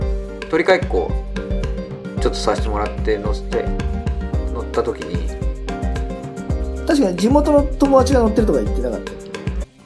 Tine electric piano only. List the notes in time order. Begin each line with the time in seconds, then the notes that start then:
Already playing: G3 G4 A#4 D5
1.35 G3 G4 A#4 C5
2.16 G3 G4 A#4 F5
3.51 G3 G4 A#4 F5
4.32 C4 G4 A#4 D#5
5.67 C4 G4 A#4 F5
6.48 C4 G4 A#4 D#5
7.84 C4 G4 A#4 C5
8.38 G3 G4 A#4 D5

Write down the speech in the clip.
取り替えっこちょっとさせてもらって乗せて乗った時に。確かに地元の友達が乗ってるとか言ってなかったっけ？